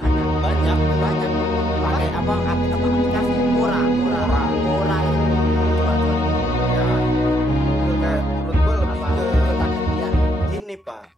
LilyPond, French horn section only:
\new Staff \with { instrumentName = "French horn section" } { \time 4/4 \key ees \minor \tempo 4 = 113 << { bes1 | ces'1 | bes1 | dis'2.~ dis'8 r8 |
bes1 | } \\ { ges1 | aes1 | ges1~ | ges2 f4. r8 |
ges1 | } >> }